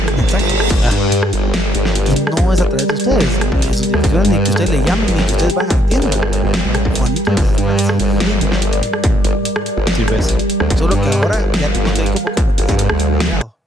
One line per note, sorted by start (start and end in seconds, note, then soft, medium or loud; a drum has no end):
0.00 0.38 G1 loud
0.00 13.43 G3 medium
0.00 13.43 G4 medium
0.00 13.43 A#4 medium
0.00 0.69 G5 medium
0.00 reverse cymbal medium
0.08 cross-stick medium
0.08 closed hi-hat medium
0.19 kick medium
0.29 closed hi-hat medium
0.39 0.69 G1 loud
0.39 closed hi-hat soft
0.49 closed hi-hat medium
0.60 cross-stick medium
0.70 0.90 G1 loud
0.70 4.03 D5 medium
0.70 kick loud
0.70 closed hi-hat medium
0.70 crash medium
0.91 1.31 G2 loud
0.91 closed hi-hat medium
1.12 closed hi-hat medium
1.23 cross-stick medium
1.33 1.73 G1 loud
1.33 closed hi-hat medium
1.54 snare loud
1.54 closed hi-hat medium
1.75 2.15 G1 loud
1.75 closed hi-hat medium
1.85 snare soft
1.95 closed hi-hat medium
2.06 closed hi-hat soft
2.16 closed hi-hat medium
2.27 cross-stick medium
2.37 kick loud
2.37 closed hi-hat medium
2.58 2.67 G1 loud
2.58 closed hi-hat medium
2.79 closed hi-hat medium
2.89 cross-stick medium
3.00 closed hi-hat medium
3.10 3.50 G1 loud
3.20 snare loud
3.20 closed hi-hat medium
3.41 cross-stick medium
3.41 closed hi-hat medium
3.52 3.71 A#1 medium
3.52 kick medium
3.62 closed hi-hat medium
3.73 closed hi-hat soft
3.83 closed hi-hat medium
3.94 4.02 D2 loud
3.94 cross-stick medium
4.04 4.23 G1 loud
4.04 7.36 G5 loud
4.04 kick loud
4.04 closed hi-hat medium
4.25 4.65 G2 loud
4.25 closed hi-hat medium
4.45 closed hi-hat medium
4.56 cross-stick medium
4.66 5.06 G1 loud
4.66 closed hi-hat medium
4.87 snare loud
4.87 closed hi-hat medium
5.08 5.48 G1 loud
5.08 closed hi-hat medium
5.19 snare soft
5.29 closed hi-hat medium
5.39 closed hi-hat soft
5.50 closed hi-hat medium
5.60 cross-stick medium
5.70 kick loud
5.70 closed hi-hat medium
5.91 6.00 G1 loud
5.91 closed hi-hat medium
6.02 6.42 G1 loud
6.02 closed hi-hat soft
6.12 closed hi-hat medium
6.23 cross-stick medium
6.33 closed hi-hat medium
6.44 6.63 G1 loud
6.54 snare loud
6.54 closed hi-hat medium
6.64 7.04 A1 loud
6.75 cross-stick medium
6.75 closed hi-hat medium
6.85 kick medium
6.95 closed hi-hat medium
7.06 closed hi-hat soft
7.16 closed hi-hat medium
7.27 7.35 G2 loud
7.27 cross-stick medium
7.37 7.56 G1 loud
7.37 10.69 D5 medium
7.37 kick loud
7.37 closed hi-hat medium
7.58 7.98 G2 loud
7.58 closed hi-hat medium
7.79 closed hi-hat medium
7.89 cross-stick medium
8.00 8.40 G1 medium
8.00 closed hi-hat medium
8.20 snare loud
8.20 closed hi-hat medium
8.41 8.81 G1 loud
8.41 closed hi-hat medium
8.52 snare soft
8.62 closed hi-hat medium
8.73 closed hi-hat soft
8.83 closed hi-hat medium
8.93 cross-stick medium
9.04 kick loud
9.04 closed hi-hat medium
9.24 9.33 G1 loud
9.24 closed hi-hat medium
9.45 closed hi-hat medium
9.56 cross-stick medium
9.66 closed hi-hat medium
9.77 10.17 G1 loud
9.87 snare loud
9.87 closed hi-hat medium
10.08 cross-stick medium
10.08 closed hi-hat medium
10.19 10.38 A#1 loud
10.19 kick medium
10.29 closed hi-hat medium
10.39 closed hi-hat soft
10.50 closed hi-hat medium
10.60 10.69 D2 loud
10.60 cross-stick medium
10.70 10.90 G1 loud
10.70 13.43 F5 loud
10.70 kick loud
10.70 closed hi-hat medium
10.91 11.31 G2 loud
10.91 closed hi-hat medium
11.12 closed hi-hat medium
11.23 cross-stick medium
11.33 11.73 G1 loud
11.33 closed hi-hat medium
11.54 snare loud
11.54 closed hi-hat medium
11.75 12.15 G1 loud
11.75 closed hi-hat medium
11.85 snare soft
11.96 closed hi-hat medium
12.06 closed hi-hat soft
12.16 closed hi-hat medium
12.27 cross-stick medium
12.37 kick loud
12.37 closed hi-hat medium
12.58 12.67 G1 loud
12.58 closed hi-hat medium
12.69 12.88 G2 medium
12.69 kick medium
12.69 closed hi-hat soft
12.79 closed hi-hat medium
12.89 13.29 D2 loud
12.89 cross-stick medium
13.00 closed hi-hat medium
13.20 snare loud
13.20 closed hi-hat medium
13.31 13.43 G1 loud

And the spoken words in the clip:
el mensaje. Ajá. Y no es a través de ustedes, ni de sus difusiones, ni que ustedes le llamen, ni que ustedes van a la tienda. Juanito nos está siguiendo. Sí, ves. Solo que ahora ya no te ven como competencia, te ven como aliado.